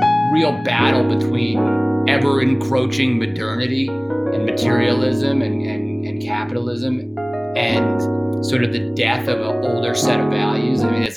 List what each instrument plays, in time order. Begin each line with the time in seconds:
Already playing: tine electric piano A#2 F3 G#3 B3 D4 G#4
0.02 grand piano G#5
0.79 tine electric piano G#2 B3 C#4 D#4 F#4 A4
0.89 tine electric piano A#4
1.54 tine electric piano G#2 B3 C#4 D#4
1.59 tine electric piano F#4 A4
1.67 tine electric piano A#4
3.88 tine electric piano C#4 A#4
4.10 tine electric piano D#4 B4
4.26 tine electric piano F4 C#5
4.48 tine electric piano F#4 D#5
4.61 tine electric piano G#2 A#3 B3 D#4
4.66 tine electric piano F4 G#4
4.70 tine electric piano C#4
7.17 tine electric piano G#4 F5
7.33 tine electric piano D#5
7.56 tine electric piano F4 C#5
7.69 tine electric piano G#2 B3 C#4
7.73 tine electric piano D#4 F#4 A#4
9.27 tine electric piano F4 C#5
9.49 tine electric piano F#4 D#5
9.65 tine electric piano G#4 F5
9.87 tine electric piano F#4 D#5
10.02 tine electric piano D3 A3 C4 E4 F#4 G#4
10.77 tine electric piano G#2 A#3 B3 D#4
10.82 tine electric piano F4 A#4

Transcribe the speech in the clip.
real battle between ever encroaching modernity and materialism and, and, and capitalism and sort of the death of an older set of values. I mean, it's